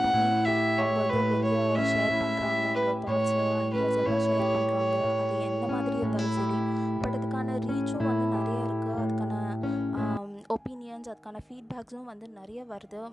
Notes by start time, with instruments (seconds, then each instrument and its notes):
Already playing: steel-string acoustic guitar A2 C#4 E4 G4, fiddle F#5
0.14 steel-string acoustic guitar A2 E4
0.45 steel-string acoustic guitar G4, fiddle E5
0.78 fiddle C#5
1.10 steel-string acoustic guitar A2, fiddle B4
1.44 fiddle C#5
1.76 steel-string acoustic guitar C#4, fiddle E5
2.09 steel-string acoustic guitar A2 E4
2.43 steel-string acoustic guitar G4
2.75 fiddle B4
3.07 steel-string acoustic guitar A2, fiddle C#5
3.73 steel-string acoustic guitar C#4, fiddle B4
4.06 steel-string acoustic guitar A2 E4, fiddle C#5
4.39 steel-string acoustic guitar G4
5.04 steel-string acoustic guitar A2
5.69 steel-string acoustic guitar C#4
6.02 steel-string acoustic guitar A2 C#4
6.19 steel-string acoustic guitar E4
6.37 steel-string acoustic guitar G4
7.00 steel-string acoustic guitar A2
7.69 steel-string acoustic guitar C#4
8.00 steel-string acoustic guitar A2 E4
8.34 steel-string acoustic guitar G4
8.98 steel-string acoustic guitar A2
9.63 steel-string acoustic guitar C#4
9.97 steel-string acoustic guitar A2 E4